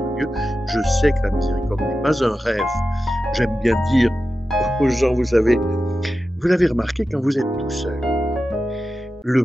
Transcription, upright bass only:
0.00 0.33 A#1 medium
0.35 0.80 G#1 medium
0.84 1.60 F1 medium
1.63 1.78 G#1 medium
1.79 2.71 A#1 medium
2.74 3.67 F1 medium
3.70 4.63 F1 medium
4.66 5.59 C2 medium
5.62 6.39 F2 medium
6.43 muted upright bass stroke soft
6.59 7.03 C2 medium
7.07 7.51 G#2 medium
7.54 8.46 C#2 medium
8.50 9.22 G#1 medium

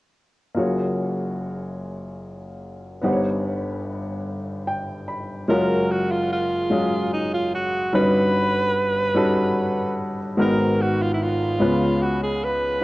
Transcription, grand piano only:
0.55 2.99 F#1 soft
0.55 2.99 F#2 soft
0.55 2.98 A#3 soft
0.55 2.98 F4 soft
0.55 2.99 F#4 soft
0.55 2.99 G#4 soft
0.59 3.00 C#5 soft
3.01 5.45 G1 soft
3.01 5.45 G2 soft
3.01 5.44 B3 soft
3.01 5.44 D#4 soft
3.01 5.45 G4 soft
3.01 5.45 F#5 soft
3.06 3.11 C5 soft
3.12 5.49 C#5 medium
4.67 5.05 G5 soft
5.08 5.46 B5 soft
5.48 7.90 F#1 soft
5.48 7.90 F#2 soft
5.48 6.51 G#3 medium
5.48 6.51 C#4 medium
5.48 6.52 F4 medium
5.48 6.52 F#4 medium
5.48 6.52 A#4 medium
6.70 7.74 F#3 soft
6.70 7.73 G#3 medium
6.70 7.74 C#4 soft
6.70 7.74 F4 medium
6.70 7.75 G#4 medium
7.93 10.34 G1 soft
7.93 10.34 G2 soft
7.93 8.96 G3 medium
7.93 8.96 C#4 medium
7.93 8.96 D#4 medium
7.93 8.96 F#4 medium
7.93 8.97 B4 medium
9.14 10.18 G3 medium
9.14 10.18 C#4 medium
9.14 10.18 D#4 medium
9.14 10.19 F#4 medium
9.14 10.19 A4 medium
10.37 11.56 G#1 soft
10.37 11.56 G#2 medium
10.37 11.40 G#3 medium
10.37 11.40 B3 medium
10.37 11.41 D#4 medium
10.37 11.41 F#4 medium
10.37 11.41 A#4 medium
11.59 12.78 C#2 medium
11.59 12.78 C#3 medium
11.59 12.62 G#3 medium
11.59 12.62 B3 medium
11.59 12.63 C#4 soft
11.59 12.63 F4 medium
11.59 12.63 B4 medium

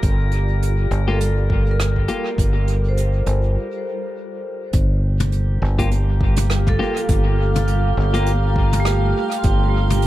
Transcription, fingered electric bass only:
0.03 0.89 G1 medium
0.91 2.06 G1 medium
2.38 3.24 G1 medium
3.26 3.56 G1 medium
4.74 5.59 G1 medium
5.62 6.77 G1 medium
7.09 7.95 G1 medium
7.97 9.12 G1 medium
9.44 10.06 G1 medium

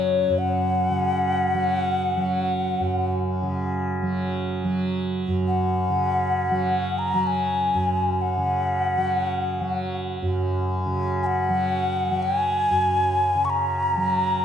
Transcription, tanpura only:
0.00 0.29 F#2 soft
0.00 0.89 C#3 soft
0.00 1.54 F#3 soft
0.29 2.80 F#2 soft
0.90 3.42 C#3 soft
1.54 2.17 F#3 medium
2.17 4.02 F#3 soft
2.80 5.28 F#2 soft
3.42 5.89 C#3 soft
4.02 4.64 F#3 soft
4.64 6.51 F#3 soft
5.28 7.74 F#2 soft
5.90 8.37 C#3 medium
6.51 7.14 F#3 soft
7.14 8.97 F#3 soft
7.74 10.22 F#2 soft
8.37 10.85 C#3 soft
8.97 9.61 F#3 soft
9.61 11.49 F#3 soft
10.22 12.70 F#2 soft
10.86 13.35 C#3 medium
11.49 12.10 F#3 soft
12.10 13.97 F#3 soft
12.71 14.44 F#2 soft
13.35 14.44 C#3 soft
13.97 14.44 F#3 soft

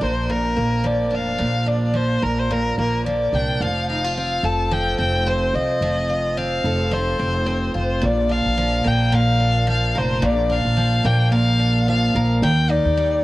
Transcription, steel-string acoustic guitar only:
0.00 0.28 A#2 medium
0.00 0.83 F3 medium
0.00 0.56 A#3 medium
0.00 1.09 D4 soft
0.00 2.21 A#4 medium
0.29 1.37 A#2 medium
0.56 2.78 A#3 medium
0.84 1.93 F3 medium
1.11 1.65 D4 medium
1.38 2.49 A#2 medium
1.66 3.32 D4 medium
1.94 3.06 F3 medium
2.22 3.67 A#4 medium
2.51 3.67 A#2 medium
2.79 3.67 A#3 medium
3.06 3.62 F3 medium
3.34 3.67 D4 medium
3.62 4.71 F3 medium
3.90 4.04 D#4 medium
4.04 5.54 F4 soft
4.18 4.97 C4 medium
4.44 6.64 A4 medium
4.71 5.82 F3 medium
4.98 5.25 C4 medium
5.27 6.36 C4 medium
5.55 6.09 F4 medium
5.82 6.91 F3 medium
6.10 7.74 F4 medium
6.37 7.18 C4 medium
6.65 8.09 A4 medium
6.91 8.57 F3 medium
7.19 7.45 C4 medium
7.46 8.08 C4 medium
7.74 8.29 F4 medium
8.02 9.11 A#2 medium
8.29 9.39 D4 medium
8.57 9.66 F3 medium
8.84 11.04 A#3 medium
9.12 10.21 A#2 medium
9.40 10.48 D4 medium
9.67 10.76 F3 medium
9.95 12.15 A#4 medium
10.22 11.31 A#2 medium
10.50 11.58 D4 medium
10.77 11.87 F3 medium
11.05 13.23 A#3 medium
11.32 12.49 A#2 medium
11.59 12.49 D4 medium
11.88 12.49 F3 medium
12.16 13.23 A#4 medium
12.43 13.23 D#3 medium
12.69 13.23 D#4 medium
12.98 13.23 G3 medium

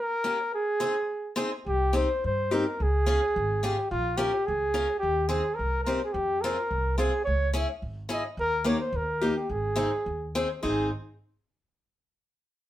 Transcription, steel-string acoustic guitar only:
0.24 0.37 A#3 medium
0.24 0.37 C#4 medium
0.24 0.37 G4 medium
0.80 0.93 C4 medium
0.80 0.93 D#4 medium
0.80 0.94 G#4 medium
1.36 1.50 C4 medium
1.36 1.50 D#4 medium
1.36 1.50 G#4 medium
1.93 2.07 C4 medium
1.93 2.07 D#4 medium
1.93 2.07 G4 medium
2.51 2.64 C4 medium
2.51 2.64 D#4 soft
2.51 2.64 G4 medium
3.06 3.20 C#4 medium
3.06 3.20 F4 medium
3.06 3.20 G#4 medium
3.63 3.76 C#4 medium
3.63 3.76 F4 medium
3.63 3.76 G#4 medium
4.17 4.31 C#4 medium
4.17 4.31 F4 medium
4.17 4.31 A#4 medium
4.74 4.87 C#4 medium
4.74 4.86 F4 soft
4.74 4.87 A#4 medium
5.29 5.42 C4 medium
5.29 5.42 D#4 medium
5.29 5.42 G#4 medium
5.86 5.99 C4 medium
5.86 5.99 D#4 medium
5.86 5.99 G4 medium
6.44 6.56 C4 medium
6.44 6.56 F4 medium
6.44 6.56 G#4 medium
6.98 7.11 C4 medium
6.98 7.11 F4 medium
6.98 7.11 G#4 medium
7.54 7.66 C#4 medium
7.54 7.67 E4 medium
7.54 7.67 G#4 medium
8.09 8.22 C#4 medium
8.09 8.22 E4 medium
8.09 8.22 G#4 medium
8.64 8.78 A#3 medium
8.64 8.78 D#4 medium
8.64 8.78 G4 medium
9.21 9.34 A#3 medium
9.21 9.34 D#4 medium
9.21 9.34 G4 medium
9.76 9.89 C4 medium
9.76 9.89 D#4 medium
9.76 9.89 G#4 medium
10.35 10.47 C4 medium
10.35 10.47 D#4 medium
10.35 10.47 G#4 medium
10.63 10.89 C4 medium
10.63 10.89 D#4 medium
10.63 10.89 G#4 medium

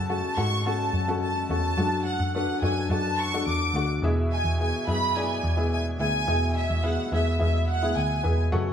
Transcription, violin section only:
0.10 0.36 A5 medium
0.39 0.66 C#6 loud
0.66 1.18 A5 medium
1.22 1.48 A5 medium
1.50 2.02 A5 loud
2.05 2.33 F#5 medium
2.35 2.60 F#5 medium
2.62 2.88 G#5 medium
2.91 3.17 A5 medium
3.18 3.46 C#6 loud
3.47 3.86 D6 medium
4.32 4.58 G#5 loud
4.60 4.85 G#5 loud
4.89 5.16 B5 loud
5.16 5.72 G#5 medium
5.73 5.85 G#5 loud
6.00 6.52 G#5 loud
6.57 6.84 E5 medium
6.85 7.13 F#5 medium
7.14 7.39 E5 medium
7.42 7.67 E5 medium
7.69 7.95 F#5 medium
7.97 8.39 G#5 medium

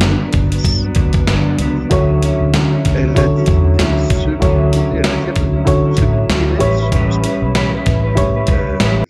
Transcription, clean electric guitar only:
0.00 0.19 G2 medium
0.00 0.20 D3 medium
0.00 0.20 F#3 medium
0.00 0.19 B3 medium
0.00 0.17 D4 medium
0.18 0.52 F#3 soft
0.18 0.51 B3 soft
0.18 0.49 D4 medium
0.50 0.84 F#3 soft
0.50 0.83 B3 soft
0.50 0.81 D4 medium
0.82 0.95 F#3 soft
0.82 0.96 B3 soft
0.82 0.95 D4 medium
0.95 1.26 D3 medium
0.95 1.26 F#3 medium
0.95 1.27 B3 medium
0.95 1.27 D4 medium
1.26 1.58 G2 medium
1.26 1.58 D3 medium
1.26 1.59 F#3 medium
1.26 1.59 B3 medium
1.26 1.59 D4 medium
1.59 1.78 D3 medium
1.59 1.79 F#3 medium
1.59 1.78 B3 medium
1.59 1.76 D4 medium
1.78 1.90 F#3 soft
1.78 1.91 B3 medium
1.78 1.90 D4 medium
1.91 2.21 D3 medium
1.91 2.22 F#3 medium
1.91 2.22 C#4 medium
1.91 2.23 E4 medium
2.23 2.53 D3 medium
2.23 2.54 F#3 medium
2.23 2.54 C#4 medium
2.23 2.55 E4 medium
2.54 2.72 D3 medium
2.54 2.73 F#3 medium
2.54 2.73 C#4 medium
2.54 2.71 E4 medium
2.72 3.05 F#3 soft
2.72 3.04 C#4 medium
2.72 3.03 E4 medium
3.05 3.37 F#3 soft
3.05 3.36 C#4 medium
3.05 3.35 E4 medium
3.36 3.47 F#3 soft
3.36 3.48 C#4 medium
3.36 3.48 E4 medium
3.48 3.79 D3 medium
3.48 3.79 F#3 medium
3.48 3.80 C#4 medium
3.48 3.80 E4 medium
3.80 4.10 D3 medium
3.80 4.11 F#3 medium
3.80 4.11 C#4 medium
3.80 4.11 E4 medium
4.11 4.29 D3 medium
4.11 4.30 F#3 medium
4.11 4.30 C#4 medium
4.11 4.28 E4 medium
4.30 4.42 F#3 soft
4.30 4.43 C#4 medium
4.30 4.42 E4 medium
4.42 4.72 D3 medium
4.42 4.73 F#3 medium
4.42 4.74 C#4 medium
4.42 4.74 E4 medium
4.73 5.03 D3 medium
4.73 5.04 F#3 medium
4.73 5.04 C#4 medium
4.73 5.04 E4 medium
5.04 5.23 D3 medium
5.04 5.23 F#3 medium
5.04 5.23 C#4 medium
5.04 5.22 E4 medium
5.23 5.55 F#3 soft
5.23 5.54 C#4 medium
5.23 5.52 E4 medium
5.53 5.86 F#3 soft
5.53 5.85 C#4 soft
5.53 5.84 E4 medium
5.85 5.98 F#3 soft
5.85 5.98 C#4 soft
5.85 5.98 E4 medium
5.97 6.28 D3 medium
5.97 6.29 F#3 medium
5.97 6.30 C#4 medium
5.97 6.31 E4 medium
6.29 6.61 D3 medium
6.29 6.59 F#3 medium
6.29 6.60 C#4 medium
6.29 6.61 E4 medium
6.60 6.79 G3 medium
6.60 6.80 C#4 medium
6.60 6.79 E4 medium
6.60 6.78 B4 medium
6.79 6.91 G3 soft
6.79 6.92 C#4 medium
6.79 6.92 E4 medium
6.79 6.92 B4 medium
6.91 7.23 A2 medium
6.91 7.23 E3 medium
6.91 7.21 G3 medium
6.91 7.22 C#4 medium
6.91 7.24 E4 medium
6.91 7.24 B4 medium
7.22 7.54 G3 medium
7.22 7.54 C#4 medium
7.22 7.54 E4 medium
7.22 7.55 B4 medium
7.53 7.73 A2 medium
7.53 7.73 E3 medium
7.53 7.73 G3 medium
7.53 7.74 C#4 medium
7.53 7.73 E4 medium
7.53 7.73 B4 medium
7.74 8.06 G3 soft
7.74 8.05 C#4 medium
7.74 8.04 E4 medium
7.74 8.03 B4 medium
8.04 8.37 G3 soft
8.04 8.37 C#4 medium
8.04 8.36 E4 soft
8.04 8.34 B4 medium
8.36 8.47 G3 soft
8.36 8.48 C#4 medium
8.36 8.49 E4 medium
8.36 8.48 B4 medium
8.48 8.79 G3 medium
8.48 8.80 C#4 medium
8.48 8.80 E4 medium
8.48 8.80 B4 medium
8.79 9.04 A2 medium
8.79 9.04 E3 medium
8.79 9.04 G3 medium
8.79 9.04 C#4 medium
8.79 9.04 E4 medium
8.79 9.04 B4 loud

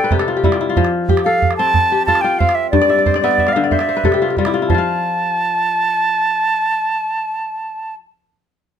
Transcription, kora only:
0.00 0.19 A4 medium
0.00 1.27 B4 medium
0.00 0.90 D5 medium
0.00 0.25 E5 medium
0.00 0.13 F5 medium
0.12 0.81 C3 medium
0.12 0.36 G4 medium
0.20 1.26 A4 medium
0.28 0.50 F4 medium
0.37 1.09 G4 medium
0.44 0.81 G3 medium
0.44 0.60 E4 medium
0.52 0.69 F4 medium
0.61 0.83 E4 medium
0.69 2.08 F4 medium
0.77 2.77 F3 medium
1.09 1.91 G4 medium
1.26 2.08 A4 medium
1.59 2.40 C4 medium
1.92 3.33 G4 medium
2.08 2.24 F4 medium
2.08 3.40 A4 medium
2.24 2.96 F4 medium
2.40 3.30 C4 medium
2.73 3.76 G2 medium
2.81 2.98 D5 medium
2.90 3.23 E5 medium
2.99 3.15 D5 medium
3.06 3.30 C5 medium
3.15 3.30 D5 medium
3.24 3.78 B3 medium
3.24 3.39 E5 medium
3.31 3.63 D5 medium
3.39 3.56 E5 medium
3.48 4.52 F5 medium
3.56 3.76 D3 medium
3.56 4.28 E5 medium
3.64 3.80 D5 medium
3.72 3.88 C5 medium
3.80 4.91 D5 medium
3.89 5.07 C5 medium
3.97 5.20 B4 medium
4.05 4.74 C3 medium
4.05 5.37 A4 medium
4.14 4.30 G4 medium
4.22 4.38 F4 medium
4.30 5.71 G4 medium
4.38 4.74 G3 medium
4.38 4.53 F4 medium
4.46 4.62 E4 medium
4.54 4.74 F4 medium
4.62 4.80 E4 medium
4.70 8.00 F3 medium
4.74 8.05 F4 medium
4.74 8.09 F5 medium

